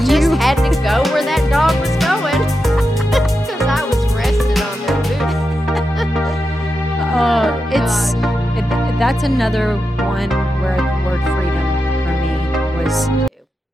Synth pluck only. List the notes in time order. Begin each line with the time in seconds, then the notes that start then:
0.09 G4
0.57 A#4
1.05 C5
1.37 A#4
1.69 C5
2.65 A#4
3.13 D#5
3.60 C5
3.92 A#4
4.24 G#4
4.88 A#4